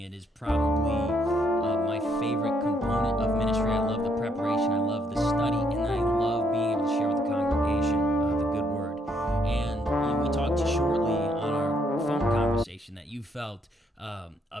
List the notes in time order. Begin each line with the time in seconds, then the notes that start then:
0.47 D2 F3 A3 D4
0.87 C#4
1.08 E4
1.26 F3 A3 D4 F4
1.63 E4
2.03 F3 A3 D4
2.43 C#4
2.62 D4
2.73 C#4
2.80 G1 G3 A#3 D4
3.18 A3
3.59 A#2 G3 D4
3.96 A#3
4.37 G3 A#3 D4
5.15 A#1 F3 A#3 D4
5.57 C#4
5.76 E4
5.88 G4
5.94 F3 A#3 D4 F4
6.30 F4
6.38 E4
6.73 F3 A#3 D4
7.17 C#4
7.23 D4
7.29 C#4
7.51 D2 F3 A3 D4
8.30 F3 A3 D4
9.07 F1 F3 A3 D4
9.27 G1
9.47 A1
9.67 C#2
9.85 D2 F3 A3 D4
9.90 D3
10.26 C#3
10.47 E3 F3
10.58 E3
10.64 F3 A3 D4
11.04 E3
11.41 D3 F3 A3 D4
11.85 C#3
11.97 E3
12.04 D3
12.19 G1 A#2 G3 A#3 D4